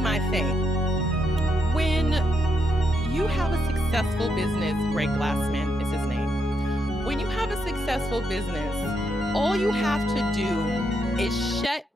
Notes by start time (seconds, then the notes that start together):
Already playing: F#1 F#2
0.03 C#3 C#5
0.16 A#5
0.28 F#4
0.39 C#4 A#5
0.51 F#4
0.63 A#5
0.75 F#4
0.87 A#5
0.99 D#1 D#2 A#5
1.11 D#5
1.23 F#4
1.36 D#4 A#5
1.48 F#4
1.60 A#5
1.72 F#4
1.85 A#5
1.96 A#2 D#5
2.08 A#5
2.20 F#4
2.32 D#4 A#5
2.44 F#4
2.57 A#5
2.69 F#4
2.81 A#5
2.93 D#1 D#2 C#6
3.06 D#5
3.18 D#4 G4
3.30 C#4 C#6
3.42 G4
3.54 D#4 C#6
3.67 G4
3.79 C#6
3.91 G#1 G#2 B5
4.05 D#5
4.17 D#4 G#4
4.29 B3 B5
4.42 G#4
4.54 D#4 B5
4.67 G#4
4.80 B5
4.92 C#2 C#3 C#6
5.04 F5
5.17 G#4
5.29 C#4 C#6
5.42 G#4
5.55 C#6
5.66 G#4
5.80 C#6
5.91 G#3 F5
6.04 C#6
6.16 G#4
6.27 C#4 C#6
6.40 G#4
6.52 C#6
6.65 G#4
6.77 C#6
6.89 F#1 F#2 F#5
7.02 F#5 C#6
7.13 A#4
7.25 F#5 C#6
7.38 A#5
7.50 F#5 C#6
7.62 A#4
7.70 C#4
7.74 F#5 C#6
7.87 C#3 F#5
8.00 F#5 C#6
8.11 A#4
8.24 F#5 C#6
8.36 A#5
8.48 F#5 C#6
8.60 A#4
8.69 C#4 F#5 C#6
8.84 G#1 G#2 F5
8.96 F5 B5
9.09 B4
9.21 F5 B5
9.32 B5
9.45 F5 B5
9.57 B4
9.65 B3
9.69 F5 B5
9.82 G#1 G#2 F5
9.94 F5 B5
10.07 B4
10.18 F5 B5
10.30 B5
10.42 F5 B5
10.54 B4
10.62 B3
10.66 F5 B5
10.78 A#1 A#2 F#5
10.91 F#5 A#5
11.03 C#5
11.15 F#5 A#5
11.27 C#6
11.40 F#5 A#5
11.51 C#5
11.58 C#4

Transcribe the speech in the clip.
my thing. When you have a successful business, Greg Glassman is his name. When you have a successful business, all you have to do is shut